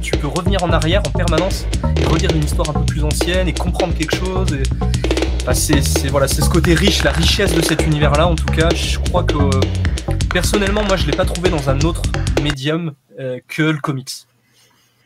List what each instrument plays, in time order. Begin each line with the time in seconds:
0.13 kick, snare
0.36 closed hi-hat
0.46 fm bass G#1, kick
0.59 closed hi-hat
0.69 fm bass G#1, kick
0.82 closed hi-hat
0.92 kick
1.05 closed hi-hat
1.15 fm bass G#1
1.28 kick, closed hi-hat
1.38 snare
1.51 kick, closed hi-hat
1.74 kick, closed hi-hat
1.84 fm bass D#2
1.96 snare
1.99 snare
2.02 snare
2.04 snare
2.06 fm bass C#2, kick, snare
2.10 snare
2.13 snare
2.16 snare, closed hi-hat
2.29 kick, snare
2.42 closed hi-hat
2.52 fm bass G#1, kick
2.65 closed hi-hat
2.75 fm bass B1
2.88 kick, closed hi-hat
3.11 kick, closed hi-hat
3.21 snare
3.34 kick, closed hi-hat
3.57 closed hi-hat
3.67 kick
3.80 snare
3.90 kick
4.03 closed hi-hat
4.13 fm bass B1, kick, snare
4.25 closed hi-hat
4.36 fm bass B1
4.48 kick, closed hi-hat
4.65 closed hi-hat
4.71 kick
4.81 fm bass B1
4.94 kick, closed hi-hat
5.04 snare
5.11 snare
5.17 snare, closed hi-hat
5.22 snare
5.27 kick
5.40 closed hi-hat
5.50 fm bass F#1, kick
5.73 fm bass D#2, kick, snare
5.86 closed hi-hat
5.96 snare
6.09 kick, closed hi-hat
6.11 kick
6.14 kick
6.16 kick
6.19 fm bass B1, kick
6.22 kick
6.25 kick
6.28 kick, closed hi-hat
6.32 kick
6.42 fm bass C#2, kick
6.54 closed hi-hat
6.64 finger snap, kick
6.77 closed hi-hat
6.87 snare
7.00 finger snap, kick, closed hi-hat
7.03 finger snap
7.07 finger snap
7.10 finger snap
7.15 finger snap
7.17 finger snap
7.23 finger snap, kick, closed hi-hat
7.26 finger snap, kick
7.30 kick
7.33 kick
7.38 kick
7.41 kick
7.46 kick, snare
7.49 snare
7.51 snare
7.54 snare
7.56 snare
7.59 snare
7.63 snare
7.66 finger snap, snare, closed hi-hat
7.79 fm bass C#2, kick, snare
7.92 closed hi-hat
8.02 fm bass C#2, kick
8.15 closed hi-hat
8.25 kick
8.38 closed hi-hat
8.48 fm bass C#2, finger snap
8.61 kick, closed hi-hat
8.71 snare
8.84 kick, closed hi-hat
9.06 kick, closed hi-hat
9.16 fm bass G#1
9.29 snare
9.39 fm bass F#2, kick
9.52 closed hi-hat
9.62 kick, snare
9.75 closed hi-hat
9.85 fm bass C#2, finger snap, kick
9.98 closed hi-hat
10.08 fm bass F#1
10.21 kick, closed hi-hat
10.31 finger snap
10.44 kick, closed hi-hat
10.54 snare
10.67 finger snap, kick, closed hi-hat
10.77 finger snap
10.80 finger snap
10.83 finger snap
10.86 finger snap
10.89 finger snap, closed hi-hat
10.92 finger snap
10.95 finger snap
10.97 finger snap, kick
11.13 snare
11.23 kick
11.35 closed hi-hat
11.45 fm bass F#1, kick, snare
11.58 closed hi-hat
11.68 fm bass F#1
11.81 kick, closed hi-hat
12.04 kick, closed hi-hat
12.14 fm bass F#1, finger snap
12.27 kick, closed hi-hat
12.37 snare
12.50 finger snap, closed hi-hat